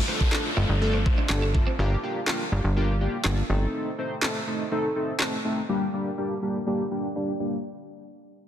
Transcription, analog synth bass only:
0.57 G1
0.69 G1
1.30 G1
1.79 G1
2.52 G1
2.64 G1
3.25 G1
3.50 G1

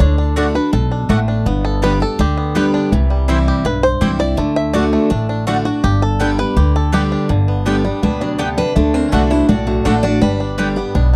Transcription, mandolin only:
0.36 A3 F#4 D5 F#5
1.09 A3 F#4 D5 F#5
1.82 B3 G4 D5 G5
2.55 B3 G4 D5 G5
3.28 C4 E4 C5 G5
4.01 C4 E4 C5 G5
4.74 A3 F#4 D5 F#5
5.47 A3 F#4 D5 F#5
6.20 B3 G4 D5 G5
6.92 B3 G4 D5 G5
7.66 B3 G4 D5 G5
8.38 B3 G4 D5 G5
9.12 A3 F#4 D5 F#5
9.85 A3 F#4 D5 F#5
10.58 B3 G4 D5 G5

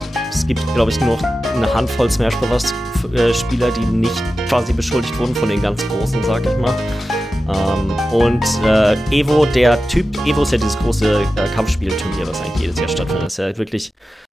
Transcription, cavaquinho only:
0.14 D#4 G#4 D#5
0.56 D#4 G#4 C5
0.67 D#4 G#4 C5
0.90 D#4 G#4 C5
1.43 F4 G#4 C#5
1.56 F4 G#4 C#5
1.89 F4 G#4 C#5
2.32 F4 G#4 C#5
2.43 F4 G#4 C#5
2.64 F4 G#4 C#5
3.18 F4 A#4 C#5
3.29 F4 A#4 C#5
3.62 F4 A#4 C#5
4.05 F4 A#4 C#5
4.16 F4 A#4 D#5
4.37 F4 A#4 C5
4.91 D#4 G4 A#4
5.03 D#4 G4 C#5
5.35 D#4 G4 A#4
5.78 D#4 G4 A#4
5.90 D#4 G4 A#4
6.13 D#4 G4 A#4
6.67 D#4 G#4 C5
6.78 D#4 G#4 C5
7.12 D#4 G#4 A#4
7.57 D#4 G#4 C5
7.67 D#4 G#4 C5
7.89 D#4 G#4 C5
8.43 F4 G#4 C5
8.54 F4 G#4 C5
8.88 F4 G#4 C5
9.31 F4 G#4 C5
9.42 F4 G#4 C5
9.64 F4 G#4 A#4
10.18 F4 G#4 C#5
10.29 F4 G#4 C#5
10.61 F4 G#4 C#5
11.03 F4 G#4 C#5
11.15 F4 G#4 C#5
11.37 F4 G#4 C5
11.91 D#4 G#4 A#4
12.00 D#4 G#4 C#5
12.33 D#4 G#4 C5
12.77 D#4 G4 A#4
12.88 D#4 G4 A#4
13.09 D#4 G4 A#4

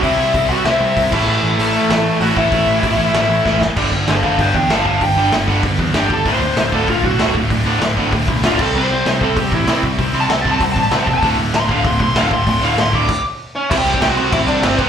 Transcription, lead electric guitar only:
0.01 E4 E5
0.16 E4 E5
0.49 F#4 F#5
0.65 E4 E5
1.60 A3 A4
1.91 A3 A4
2.21 F#4 F#5
2.36 E4 E5
4.10 A4 F5
4.25 A4 F5
4.40 B4 G5
4.55 B4 G5
4.71 F5 A5
4.86 F5 A5
5.03 G5
5.96 G4
6.13 A4
6.28 C5
6.74 A4
6.89 F4
7.05 F#4
8.45 F4
8.61 A4
8.75 C5
9.22 A4
9.37 G4
9.54 E4
10.20 A5
10.30 F#5
10.41 A5
10.51 A5
10.63 F#5
10.73 A5
10.83 A5
10.93 F#5
11.03 A5
11.14 A5
11.56 C6
11.70 F5
11.86 C6
12.02 C6
12.18 F5
12.33 C6
12.50 C6
12.64 F5
12.80 C6
12.95 D6
13.55 C#4 C#5
13.69 E4 E5
13.78 G4 G5
14.01 G4 G5
14.09 F#4 F#5
14.32 E4 E5
14.47 D4 D5
14.63 C4 C5
14.79 B3 B4

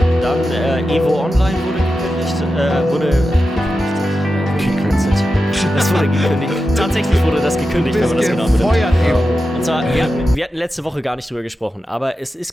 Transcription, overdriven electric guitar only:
0.00 E2 B2 F#3 B3 E4 F#4
1.53 B2 F#3 B3 E4 F#4
1.58 E2
1.76 E2 B2 F#3 B3 E4 F#4
3.32 E2 B2 F#3 B3 E4 F#4
3.54 G2 D3 G3 B3 D4
3.59 G4
5.11 G2 D3 G3 B3 D4 G4
5.33 G2 D3 G3 B3 D4
5.37 G4
6.88 D3 G3 B3 D4 G4
6.92 G2
7.11 E2 B2 F#3 B3 E4 F#4
8.68 E2 B2 F#3 B3 E4 F#4
8.91 E2 B2 F#3 B3 E4 F#4

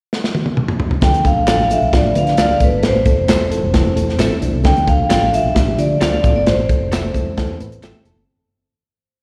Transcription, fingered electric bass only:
1.02 D2
1.35 B1
1.46 A1
1.81 B1
1.93 A1
2.15 D3
2.38 D2
2.60 A1
2.72 G1
2.83 A1
3.17 F1
3.28 E1
3.62 F1
3.96 E1
4.19 A1
4.41 B1
4.53 C2
4.65 D2
4.99 B1
5.10 A1
5.44 B1
5.56 A1
5.78 D3
6.01 D2
6.24 A1
6.35 G1
6.46 A1
6.80 F1
7.14 E1
7.37 E2
7.60 A2
7.82 A1
8.05 F1
8.16 G1

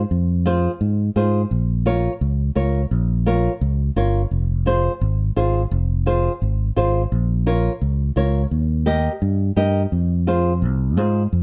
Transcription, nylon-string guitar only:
0.46 F4 G#4 C5
1.16 F4 G#4 C5
1.86 F4 A#4 C#5
2.55 F4 A#4 C#5
3.26 F4 A#4 C#5
3.96 F4 A#4 C#5
4.66 F4 G#4 C5
5.36 F4 G#4 C5
6.06 F4 G#4 C5
6.76 F4 G#4 C5
7.46 F4 A#4 C#5
8.16 F4 A#4 C#5
8.86 G4 A#4 D#5
9.56 G4 A#4 D#5
10.27 F4 G#4 C5
10.97 F4 G#4 C5

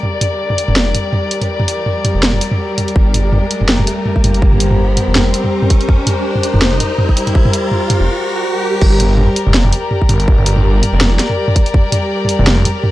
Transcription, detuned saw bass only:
0.69 F1
2.15 F1
2.96 G1
3.61 F1
4.24 G1
5.07 F1
6.54 F1
8.00 F1
8.82 G1
9.47 F1
10.09 G1
10.93 F1
12.39 F1

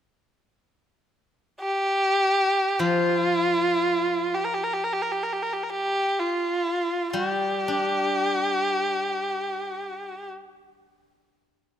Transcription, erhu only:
1.61 G4
2.80 F4
4.34 G4
4.44 A#4
4.54 G4
4.63 A#4
4.73 G4
4.84 A#4
4.93 G4
5.02 A#4
5.12 G4
5.23 A#4
5.33 G4
5.43 A#4
5.53 G4
5.63 A#4
5.69 G4
6.19 F4
7.11 F#4
7.30 G4

